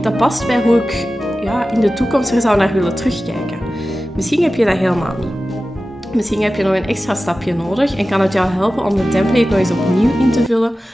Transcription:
0.00 0.31 C2 medium
0.00 0.41 D#4 medium
0.13 0.23 G#3 medium
0.13 0.22 C4 medium
0.13 0.22 D#4 medium
0.13 0.25 D#5 medium
0.39 0.84 C#2 medium
0.39 0.68 F4 medium
0.39 1.16 C#5 loud
0.39 concert bass drum medium
0.66 0.76 F3 medium
0.66 0.76 A#3 medium
0.66 0.76 F4 soft
0.66 0.93 G4 medium
0.66 snare soft
0.93 1.38 C#2 medium
0.93 1.18 F4 medium
0.93 concert bass drum medium
1.19 1.30 F3 medium
1.19 1.29 A#3 medium
1.19 1.44 D#4 medium
1.19 1.29 F4 medium
1.19 1.45 D#5 medium
1.19 snare soft
1.46 1.91 C#2 medium
1.46 1.97 C#4 medium
1.46 1.84 F5 medium
1.46 concert bass drum medium
1.73 1.83 F3 medium
1.73 1.83 A#3 medium
1.73 1.83 F4 soft
1.73 snare soft
1.86 2.28 G5 medium
2.00 2.40 C#2 medium
2.00 2.50 A#3 medium
2.00 concert bass drum medium
2.27 2.37 F3 medium
2.27 2.37 A#3 medium
2.27 2.37 F4 medium
2.27 2.53 F5 medium
2.27 snare soft
2.54 2.98 D#2 medium
2.54 3.08 G4 medium
2.54 2.66 D#5 medium
2.54 concert bass drum medium
2.80 2.91 G3 soft
2.80 2.91 A#3 medium
2.80 2.91 D#4 medium
2.80 3.30 C#5 medium
2.80 snare soft
3.07 3.52 A#1 medium
3.07 3.33 F4 medium
3.07 concert bass drum medium
3.34 3.44 G3 medium
3.34 3.44 A#3 soft
3.34 3.62 D#4 medium
3.34 3.44 D#4 medium
3.34 3.59 C5 medium
3.34 snare soft
3.60 4.06 D#2 medium
3.60 4.15 G4 medium
3.60 4.11 A#4 medium
3.60 concert bass drum medium
3.88 3.98 G3 soft
3.88 3.98 A#3 soft
3.88 3.98 D#4 soft
3.88 snare soft
4.15 4.59 A#1 medium
4.15 4.27 D#4 medium
4.15 concert bass drum medium
4.41 4.51 G3 soft
4.41 4.51 A#3 soft
4.41 5.18 C4 medium
4.41 4.51 D#4 soft
4.41 snare soft
4.67 5.13 C2 soft
4.67 4.93 D#5 medium
4.67 concert bass drum medium
4.95 5.05 G#3 soft
4.95 5.05 C4 soft
4.95 5.05 D#4 soft
4.95 5.23 C#5 medium
4.95 snare soft
5.21 5.66 C2 medium
5.21 5.72 D#4 medium
5.21 5.62 C5 medium
5.21 concert bass drum medium
5.49 5.59 G#3 soft
5.49 5.58 C4 soft
5.49 5.58 D#4 soft
5.49 snare soft
5.63 5.68 A#4 medium
5.75 6.20 C#2 soft
5.75 6.08 F4 soft
5.75 6.17 G#4 medium
5.75 concert bass drum medium
6.02 6.12 F3 soft
6.02 6.12 A#3 soft
6.02 6.12 F4 soft
6.02 snare soft
6.16 6.27 A#4 soft
6.28 6.73 D#2 soft
6.28 6.78 D#4 medium
6.28 6.53 C5 medium
6.28 concert bass drum medium
6.55 6.65 G3 soft
6.55 6.65 C#4 soft
6.55 6.65 D#4 soft
6.55 6.67 A#4 medium
6.55 snare soft
6.81 7.27 G#2 soft
6.81 8.66 C4 soft
6.81 8.39 G#4 medium
6.81 concert bass drum medium
7.09 7.19 G#3 soft
7.09 7.19 C4 soft
7.09 7.19 D#4 soft
7.09 snare soft
7.36 7.81 D#2 soft
7.36 concert bass drum medium
7.63 7.72 G#3 soft
7.63 7.72 C4 soft
7.63 7.72 D#4 soft
7.63 snare soft
7.89 8.34 G#2 soft
7.89 concert bass drum medium
7.89 snare medium
8.16 8.26 G#3 soft
8.16 8.26 C4 soft
8.16 8.26 D#4 soft
8.42 8.88 D#2 soft
8.42 8.86 G4 medium
8.42 concert bass drum medium
8.42 snare soft
8.70 8.80 G#3 soft
8.70 8.80 C4 soft
8.70 8.80 D#4 soft
8.84 8.98 F4 medium
8.97 9.41 D#2 medium
8.97 9.47 A#3 medium
8.97 9.23 G4 loud
8.97 concert bass drum medium
8.97 snare medium
8.97 crash medium
9.10 snare medium
9.23 9.33 G3 medium
9.23 9.33 A#3 medium
9.23 9.33 D#4 medium
9.23 9.52 G4 medium
9.23 snare medium
9.50 9.90 A#1 medium
9.50 10.00 C4 medium
9.50 9.92 A#4 loud
9.50 concert bass drum medium
9.50 snare medium
9.77 9.86 G3 medium
9.77 9.87 A#3 medium
9.77 9.87 D#4 medium
9.91 10.05 G#4 loud
10.03 10.46 D#2 medium
10.03 10.46 A#3 medium
10.03 10.46 A#4 loud
10.03 concert bass drum medium
10.03 snare medium
10.30 10.40 G3 medium
10.30 10.40 A#3 medium
10.30 10.40 D#4 medium

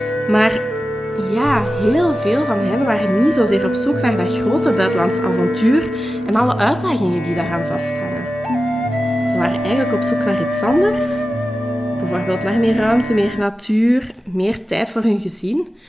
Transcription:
0.00 0.80 D2 soft
0.00 1.43 A2 soft
0.00 0.15 D3 soft
0.00 0.72 B4 medium
0.15 2.05 D3 soft
0.71 1.62 A4 medium
0.81 3.29 D2 soft
1.43 3.91 A2 soft
1.60 1.95 B4 medium
1.94 2.02 E5 medium
2.01 2.67 D3 soft
2.01 2.82 D5 medium
2.60 3.62 B3 soft
2.67 4.53 D3 soft
2.83 3.49 D5 medium
3.30 5.77 D2 soft
3.48 4.06 B4 medium
3.64 8.48 B3 soft
3.92 6.38 A2 soft
4.04 4.79 A4 medium
4.53 5.16 D3 soft
4.79 4.99 A#4 medium
4.99 5.21 A4 medium
5.16 6.99 D3 soft
5.21 5.42 A#4 medium
5.42 6.16 A4 medium
5.77 8.24 D2 soft
6.39 8.84 A2 soft
6.99 7.61 D3 soft
7.55 8.18 D5 medium
7.61 9.48 D3 soft
8.24 10.70 D2 soft
8.24 8.46 D5 medium
8.45 8.56 A5 soft
8.49 13.44 B3 soft
8.55 8.90 F5 medium
8.84 11.31 A2 soft
8.91 9.45 E5 medium
9.43 12.50 D5 medium
9.48 10.09 D3 soft
10.09 11.92 D3 soft
10.70 13.20 D2 soft
11.32 13.44 A2 soft
11.92 12.58 D3 soft
12.58 13.44 D3 soft
13.21 13.44 D2 soft

